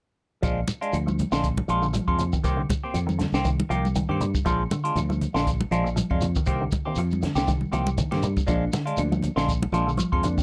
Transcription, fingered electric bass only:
0.43 0.63 A#1 medium
0.93 1.23 D2 medium
1.32 1.60 A#1 medium
1.69 1.99 A#1 medium
2.08 2.36 F2 medium
2.44 2.64 C2 medium
2.94 3.24 F2 medium
3.32 3.61 C2 medium
3.70 4.00 C2 medium
4.09 4.37 G2 medium
4.46 4.66 A#1 medium
4.96 5.26 D2 medium
5.35 5.63 A#1 medium
5.71 6.01 A#1 medium
6.10 6.38 F2 medium
6.47 6.66 C2 medium
6.96 7.27 F2 medium
7.35 7.64 C2 medium
7.72 8.02 C2 medium
8.12 8.40 G2 medium
8.48 8.67 A#1 medium
8.98 9.28 D2 medium
9.37 9.65 A#1 medium
9.72 10.02 A#1 medium
10.13 10.40 F2 medium

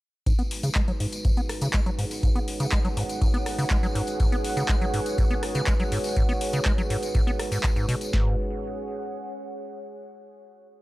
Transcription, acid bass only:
0.26 0.33 G#2 medium
0.39 0.43 B3 loud
0.63 0.70 C#3 loud
0.76 0.82 G#3 loud
0.88 0.92 F#3 loud
1.00 1.07 G#2 medium
1.25 1.32 G#2 medium
1.37 1.41 B3 loud
1.62 1.68 C#3 loud
1.74 1.81 G#3 loud
1.86 1.90 F#3 loud
1.98 2.05 G#2 medium
2.23 2.30 G#2 medium
2.35 2.40 B3 loud
2.60 2.67 C#3 loud
2.72 2.79 G#3 loud
2.85 2.89 F#3 loud
2.97 3.04 G#2 medium
3.21 3.28 G#2 medium
3.34 3.38 B3 loud
3.58 3.65 C#3 loud
3.71 3.77 G#3 loud
3.83 3.87 F#3 loud
3.95 4.02 G#2 medium
4.20 4.27 G#2 medium
4.32 4.36 B3 loud
4.57 4.64 C#3 loud
4.69 4.76 G#3 loud
4.81 4.85 F#3 loud
4.94 5.00 G#2 medium
5.18 5.25 G#2 medium
5.31 5.35 B3 loud
5.55 5.62 C#3 loud
5.67 5.74 G#3 loud
5.80 5.84 F#3 loud
5.92 5.99 G#2 medium
6.17 6.23 G#2 medium
6.29 6.33 B3 loud
6.53 6.60 C#3 loud
6.66 6.73 G#3 loud
6.78 6.82 F#3 loud
6.90 6.97 G#2 medium
7.15 7.22 G#2 medium
7.27 7.31 B3 loud
7.52 7.58 G#2 medium
7.64 7.71 G#1 medium
7.76 7.86 G#2 medium
7.89 7.95 B2 loud
8.13 8.36 G#2 medium

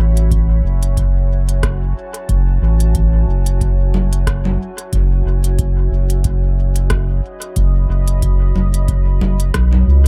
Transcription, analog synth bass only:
0.00 0.61 A1 medium
0.64 1.93 F#1 medium
2.29 2.58 F#1 loud
2.62 3.25 A1 medium
3.28 4.57 F#1 medium
4.93 5.22 F#1 loud
5.25 5.89 F#1 medium
5.91 7.20 F#1 medium
7.56 7.86 F#1 loud
7.89 8.52 F#1 medium
8.55 9.21 F#1 medium
9.21 9.51 F#1 medium
9.54 9.84 B1 medium
9.87 10.07 C#2 medium

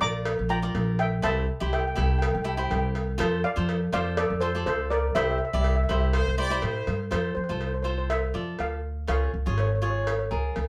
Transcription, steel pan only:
0.01 0.47 A#5 medium
0.01 0.52 D6 loud
0.50 0.96 G5 medium
0.50 1.01 A#5 loud
0.99 1.22 E5 medium
0.99 1.22 G5 medium
1.24 1.69 E5 medium
1.24 1.74 A5 medium
1.73 1.80 E5 medium
1.73 1.79 G5 medium
1.80 1.86 G5 medium
1.87 1.94 G5 medium
1.95 2.02 G5 soft
2.03 2.10 G5 medium
2.11 2.17 G5 soft
2.19 2.25 G5 medium
2.26 2.33 G5 soft
2.34 2.40 G5 soft
2.42 2.48 G5 soft
2.49 2.56 G5 soft
2.57 2.62 G5 soft
2.64 2.69 G5 medium
2.71 2.77 G5 soft
2.78 2.86 G5 medium
3.44 3.90 D5 medium
3.44 3.90 F5 loud
3.94 4.16 D5 medium
3.94 4.16 F5 loud
4.17 4.39 A4 medium
4.17 4.43 D5 medium
4.40 4.64 A4 medium
4.40 4.65 C5 medium
4.66 4.89 A4 medium
4.66 4.89 C5 medium
4.91 5.14 A#4 medium
4.91 5.16 D5 medium
5.15 5.23 C5 medium
5.15 5.22 E5 medium
5.23 5.29 E5 medium
5.31 5.37 E5 medium
5.38 5.44 E5 medium
5.45 5.52 E5 medium
5.54 5.60 E5 medium
5.61 5.67 E5 medium
5.68 5.75 E5 medium
5.76 5.82 E5 medium
5.83 5.90 E5 medium
5.91 5.99 E5 medium
6.00 6.07 E5 medium
7.12 7.34 C5 medium
7.35 7.43 C5 medium
7.44 7.50 C5 medium
7.51 7.58 C5 medium
7.59 7.65 C5 soft
7.67 7.73 C5 medium
7.74 7.81 C5 soft
7.83 7.89 C5 medium
7.90 7.97 C5 soft
7.98 8.05 C5 medium
8.10 8.56 E5 medium
8.60 9.08 F5 medium
9.09 9.60 F5 medium
9.60 9.66 C#5 medium
9.67 9.74 C#5 soft
9.75 9.81 C#5 soft
9.82 9.89 C#5 soft
9.90 9.97 C#5 soft
9.98 10.03 C#5 soft
10.04 10.10 C#5 soft
10.11 10.18 C#5 soft
10.19 10.26 C#5 medium

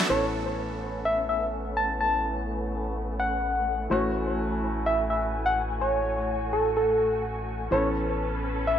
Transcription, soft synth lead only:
0.10 0.26 C#5 medium
1.05 1.22 E5 medium
1.29 1.45 E5 medium
1.77 1.93 A5 medium
2.01 2.36 A5 medium
3.20 3.86 F#5 medium
3.91 4.07 C#5 medium
4.86 5.03 E5 medium
5.10 5.26 E5 medium
5.46 5.62 F#5 medium
5.81 6.48 C#5 medium
6.53 6.69 A4 medium
6.77 7.24 A4 medium
7.72 7.88 C#5 medium
8.67 8.78 E5 medium

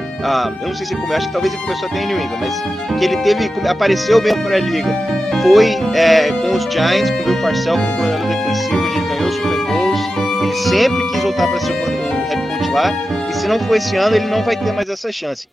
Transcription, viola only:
0.19 0.27 G4 soft
0.44 0.52 G4 soft
0.69 0.77 G4 soft
0.93 1.01 G4 soft
1.18 1.26 G4 soft
1.43 1.51 G4 soft
1.67 1.75 G4 soft
1.91 1.99 D4 soft
2.16 2.24 D4 soft
2.41 2.49 D4 soft
2.65 2.73 D4 soft
2.89 2.97 D#4 medium
3.14 3.22 D#4 soft
3.38 3.46 D#4 medium
3.62 3.70 D#4 soft
3.86 3.94 D#4 medium
4.11 4.19 D#4 soft
4.35 4.43 D#4 medium
4.59 4.67 D#4 soft
4.84 4.92 D#4 medium
5.08 5.16 D#4 medium
5.32 5.40 D#4 medium
5.56 5.64 D#4 medium
5.81 5.89 B3 medium
6.05 6.13 B3 soft
6.29 6.37 B3 medium
6.53 6.61 B3 soft
6.78 6.86 C4 medium
7.02 7.10 C4 medium
7.26 7.34 C4 medium
7.50 7.58 C4 medium
7.74 7.82 C4 medium
7.98 8.06 C4 soft
8.23 8.31 C4 medium
8.47 8.55 C4 medium
8.71 8.79 D4 medium
8.95 9.03 D4 medium
9.19 9.27 D4 medium
9.44 9.52 D4 medium
9.68 9.76 D4 medium
9.93 10.01 D4 soft
10.17 10.25 D4 medium
10.40 10.48 D4 medium
10.65 10.73 B3 medium
10.89 10.97 B3 medium
11.13 11.21 B3 medium
11.38 11.46 B3 medium
11.62 11.70 C4 medium
11.87 11.95 C4 soft
12.11 12.19 C4 soft
12.36 12.44 C4 soft
12.60 12.68 D4 medium
12.85 12.93 D4 soft
13.10 13.18 D4 medium
13.35 13.43 D4 soft
13.60 13.68 B3 medium
13.85 13.93 B3 soft
14.10 14.18 B3 soft
14.35 14.43 B3 soft
14.60 14.68 B3 medium

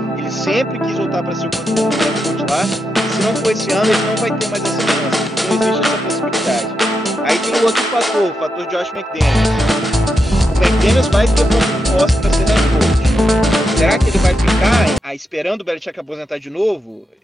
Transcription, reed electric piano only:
0.47 0.51 D4 medium
0.81 1.04 E4 medium
1.05 1.14 D4 medium
1.67 1.76 A3 medium
1.77 1.90 A3 medium
1.91 1.97 D4 medium
2.01 2.10 D4 medium
2.25 2.34 E4 medium
2.39 2.43 D4 medium
2.63 2.72 G3 medium
2.97 3.20 A3 medium
3.21 3.29 G3 medium
3.35 3.38 D4 medium
3.45 3.68 A3 medium
3.69 3.74 D4 medium
3.83 3.92 A3 medium
4.30 4.34 D4 loud
4.65 4.88 E4 medium
4.89 4.97 D4 medium
5.51 5.60 A3 loud
5.61 5.74 A3 loud
5.75 5.81 D4 loud
5.85 5.94 D4 loud
6.09 6.18 E4 medium
6.23 6.27 D4 loud
6.47 6.56 G3 loud
6.80 7.04 A3 loud
7.05 7.13 G3 loud
7.18 7.22 D4 loud
7.29 7.52 A3 medium
7.53 7.58 D4 loud
7.67 7.76 A3 medium
8.15 8.18 D4 loud
9.35 9.44 A3 loud
9.45 9.58 A3 medium
9.59 9.65 D4 loud
9.70 9.78 D4 loud
9.94 10.02 E4 medium
10.07 10.11 D4 loud
10.32 10.41 G3 medium
10.66 10.88 A3 loud
10.90 10.98 G3 loud
11.03 11.07 D4 medium
11.14 11.36 A3 medium
11.38 11.42 D4 loud
11.51 11.60 A3 medium
11.99 12.03 D4 loud
12.33 12.56 E4 medium
12.57 12.66 D4 medium
13.19 13.28 A3 loud
13.29 13.42 A3 loud
13.43 13.49 D4 loud
13.52 13.61 D4 loud
13.77 13.85 E4 medium
13.91 13.94 D4 loud
14.15 14.24 G3 loud
14.49 14.72 A3 loud
14.73 14.82 G3 medium
14.87 14.91 D4 loud

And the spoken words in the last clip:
Ele sempre quis voltar para ser o, o, head coach lá. E se não for esse ano, ele não vai ter mais essa chance. Então existe essa possibilidade. Aí tem o outro fator, o fator Josh McDaniels. O McDaniels vai ter proposta para ser head coach. Será que ele vai ficar hein, esperando o Belichick aposentar de novo?